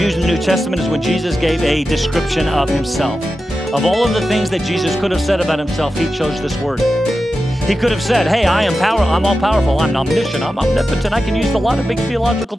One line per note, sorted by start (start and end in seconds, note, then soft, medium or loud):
0.00 0.18 C#2 medium
0.00 0.12 B4 medium
0.12 0.37 A4 medium
0.21 0.65 D2 medium
0.21 0.40 D3 medium
0.21 0.40 A3 medium
0.21 0.40 C4 medium
0.21 0.41 F#4 medium
0.21 0.40 A4 medium
0.37 0.46 F#4 medium
0.44 0.52 D4 medium
0.49 0.59 D3 medium
0.49 0.59 A3 medium
0.49 0.60 C4 medium
0.49 0.77 C4 medium
0.49 0.60 F#4 medium
0.49 0.60 A4 medium
0.76 1.20 A1 medium
0.76 0.95 D3 medium
0.76 0.95 A3 medium
0.76 0.95 C4 medium
0.76 1.06 E4 medium
0.76 0.95 F#4 medium
0.76 0.95 A4 medium
1.04 1.14 D3 medium
1.04 1.14 A3 medium
1.04 1.14 C4 medium
1.04 1.39 F#4 medium
1.04 1.15 F#4 medium
1.04 1.15 A4 medium
1.30 1.75 A#1 medium
1.30 1.49 D3 medium
1.30 1.49 F3 medium
1.30 1.49 A#3 medium
1.30 1.50 D4 medium
1.30 1.50 A4 medium
1.49 1.73 F4 medium
1.59 1.69 D3 medium
1.59 1.69 F3 medium
1.59 1.69 A#3 medium
1.59 1.69 D4 medium
1.59 1.69 A4 medium
1.85 2.30 F1 medium
1.85 2.04 D3 medium
1.85 2.04 F3 medium
1.85 2.04 A#3 medium
1.85 2.04 D4 medium
1.85 2.05 A4 medium
1.85 2.02 A#4 medium
2.03 2.08 A4 medium
2.13 2.23 D3 medium
2.13 2.23 F3 medium
2.13 2.23 A#3 medium
2.13 2.23 D4 medium
2.13 2.30 G4 medium
2.13 2.24 A4 medium
2.31 3.08 F#4 medium
2.40 2.84 A1 medium
2.40 2.59 E3 medium
2.40 2.59 G3 medium
2.40 2.59 C#4 medium
2.40 2.59 E4 medium
2.40 2.59 A4 medium
2.55 2.60 E4 medium
2.67 2.78 E3 medium
2.67 2.78 G3 medium
2.67 2.78 C#4 medium
2.67 2.83 C#4 medium
2.67 2.78 E4 medium
2.67 2.78 A4 medium
2.84 2.98 B3 medium
2.94 3.38 E1 medium
2.94 3.13 E3 medium
2.94 3.14 G3 medium
2.94 3.13 C#4 medium
2.94 3.12 C#4 medium
2.94 3.14 E4 medium
2.94 3.14 A4 medium
3.10 3.30 E4 medium
3.22 3.33 E3 medium
3.22 3.33 G3 medium
3.22 3.33 C#4 medium
3.22 3.33 E4 medium
3.22 3.33 A4 medium
3.39 3.67 F#4 medium
3.48 3.93 D2 medium
3.48 3.68 D3 medium
3.48 3.68 A3 medium
3.48 3.69 C4 medium
3.48 3.69 F#4 medium
3.48 3.69 A4 medium
3.67 3.94 A4 medium
3.76 3.87 D3 medium
3.76 3.87 A3 medium
3.76 3.87 C4 medium
3.76 3.87 F#4 medium
3.76 3.88 A4 medium
3.93 4.05 E5 medium
4.03 4.48 A1 medium
4.03 4.22 D3 medium
4.03 4.23 A3 medium
4.03 4.23 C4 medium
4.03 4.23 F#4 medium
4.03 4.23 A4 medium
4.03 4.22 D5 medium
4.22 4.46 F#4 medium
4.31 4.42 D3 medium
4.31 4.42 A3 medium
4.31 4.42 C4 medium
4.31 4.42 F#4 medium
4.31 4.43 A4 medium
4.49 4.74 G4 medium
4.58 5.03 G1 medium
4.58 4.78 D3 medium
4.58 4.78 F#3 medium
4.58 4.78 B3 medium
4.58 4.78 D4 medium
4.58 4.78 G4 medium
4.74 5.15 F#4 medium
4.87 4.97 D3 medium
4.87 4.97 F#3 medium
4.87 4.97 B3 medium
4.87 4.98 D4 medium
4.87 4.97 G4 medium
5.13 5.58 D2 medium
5.13 5.33 D3 medium
5.13 5.33 F#3 medium
5.13 5.33 B3 medium
5.13 5.36 D4 medium
5.13 5.33 D4 medium
5.13 5.33 G4 medium
5.35 5.41 E4 medium
5.39 5.52 D3 medium
5.39 5.52 F#3 medium
5.39 5.52 B3 medium
5.39 5.68 D4 medium
5.39 5.52 D4 medium
5.39 5.52 G4 medium
5.67 6.12 G1 medium
5.67 5.87 D3 medium
5.67 5.87 F#3 medium
5.67 5.88 B3 medium
5.67 5.88 D4 medium
5.67 5.88 G4 medium
5.96 6.06 D3 medium
5.96 6.06 F#3 medium
5.96 6.07 B3 medium
5.96 6.07 D4 medium
5.96 6.48 F#4 medium
5.96 6.07 G4 medium
6.23 6.47 G1 medium
6.23 6.42 D3 medium
6.23 6.42 F#3 medium
6.23 6.42 B3 medium
6.23 6.42 D4 medium
6.23 6.43 G4 medium
6.50 6.74 A1 medium
6.50 6.61 D3 medium
6.50 6.61 F#3 medium
6.50 6.61 B3 medium
6.50 6.61 D4 medium
6.50 6.61 G4 medium
6.77 7.21 A#1 medium
6.77 6.96 D3 medium
6.77 6.96 F3 medium
6.77 6.97 A#3 medium
6.77 6.96 D4 medium
6.77 6.97 A4 medium
6.77 7.07 C5 medium
7.05 7.16 D3 medium
7.05 7.16 F3 medium
7.05 7.16 A#3 medium
7.05 7.16 D4 medium
7.05 7.16 A4 medium
7.05 7.35 A#4 medium
7.32 7.56 C2 medium
7.32 7.51 D3 medium
7.32 7.52 F3 medium
7.32 7.52 A#3 medium
7.32 7.52 D4 medium
7.32 7.52 A4 medium
7.32 7.74 A4 medium
7.60 7.83 A#1 medium
7.60 7.71 D3 medium
7.60 7.71 F3 medium
7.60 7.71 A#3 medium
7.60 7.71 D4 medium
7.60 7.71 A4 medium
7.87 8.31 A1 medium
7.87 8.06 E3 medium
7.87 8.06 G3 medium
7.87 8.06 C#4 medium
7.87 8.06 E4 medium
7.87 8.06 A4 medium
8.05 8.30 G4 medium
8.14 8.25 E3 medium
8.14 8.25 G3 medium
8.14 8.25 C#4 medium
8.14 8.25 E4 medium
8.14 8.25 A4 loud
8.42 8.86 E2 medium
8.42 8.61 E3 medium
8.42 8.61 G3 medium
8.42 8.61 C#4 medium
8.42 8.61 E4 medium
8.42 8.61 A4 medium
8.47 8.60 C#5 medium
8.62 8.74 B4 medium
8.69 8.80 E3 medium
8.69 8.80 G3 medium
8.69 8.80 C#4 medium
8.69 8.80 E4 medium
8.69 8.80 A4 medium
8.74 8.87 A4 medium
8.91 9.66 F#4 medium
8.97 9.41 D2 medium
8.97 9.15 D3 medium
8.97 9.15 A3 medium
8.97 9.16 C4 medium
8.97 9.16 F#4 medium
8.97 9.16 A4 medium
9.11 9.14 F#4 medium
9.19 9.24 D4 medium
9.24 9.35 D3 medium
9.24 9.35 A3 medium
9.24 9.55 C4 medium
9.24 9.35 C4 medium
9.24 9.35 F#4 medium
9.24 9.35 A4 medium
9.51 9.74 C2 medium
9.51 9.70 D3 medium
9.51 9.71 A3 medium
9.51 9.71 C4 medium
9.51 9.80 E4 medium
9.51 9.71 F#4 medium
9.51 9.71 A4 medium
9.79 10.02 B1 medium
9.79 9.89 D3 medium
9.79 9.89 A3 medium
9.79 9.90 C4 medium
9.79 10.14 F#4 medium
9.79 9.89 F#4 medium
9.79 9.90 A4 medium
10.06 10.50 A#1 medium
10.06 10.25 D3 medium
10.06 10.25 F3 medium
10.06 10.25 A#3 medium
10.06 10.25 D4 medium
10.06 10.25 A4 medium
10.10 10.24 A#4 medium
10.25 10.49 D5 medium
10.33 10.44 D3 medium
10.33 10.44 F3 medium
10.33 10.44 A#3 medium
10.33 10.44 D4 medium
10.33 10.44 A4 medium
10.61 11.04 F1 medium
10.61 10.79 D3 medium
10.61 10.79 F3 medium
10.61 10.79 A#3 medium
10.61 10.80 D4 medium
10.61 10.80 A4 medium
10.61 10.78 C5 medium
10.78 11.05 A#4 medium
10.88 10.98 D3 medium
10.88 10.98 F3 medium
10.88 10.98 A#3 medium
10.88 10.99 D4 medium
10.88 10.99 A4 medium
11.05 11.30 A4 medium
11.15 11.37 A1 medium
11.15 11.34 E3 medium
11.15 11.34 G3 medium
11.15 11.34 C#4 medium
11.15 11.34 E4 medium
11.15 11.34 A4 medium
11.30 11.44 E4 medium
11.42 11.66 A1 medium
11.42 11.53 E3 medium
11.42 11.53 G3 medium
11.42 11.53 C#4 medium
11.42 11.59 C#4 medium
11.42 11.53 E4 medium
11.42 11.53 A4 medium
11.58 11.70 B3 medium
11.69 11.92 B1 medium
11.69 11.88 E3 medium
11.69 11.89 G3 medium
11.69 11.84 C#4 medium
11.69 11.89 C#4 medium
11.69 11.89 E4 medium
11.69 11.89 A4 medium
11.85 12.03 E4 medium
11.97 12.20 C#2 medium
11.97 12.07 E3 medium
11.97 12.08 G3 medium
11.97 12.08 C#4 medium
11.97 12.08 E4 medium
11.97 12.08 A4 medium
12.23 12.44 D2 medium
12.23 12.43 D3 medium
12.23 12.43 A3 medium
12.23 12.44 C4 medium
12.23 12.44 F#4 medium
12.23 12.44 A4 medium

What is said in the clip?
used in the New Testament is when Jesus gave a description of himself. Of all of the things that Jesus could have said about himself, he chose this word. He could have said, Hey, I am power, I'm all powerful, I'm omniscient, I'm omnipotent, I can use a lot of big theological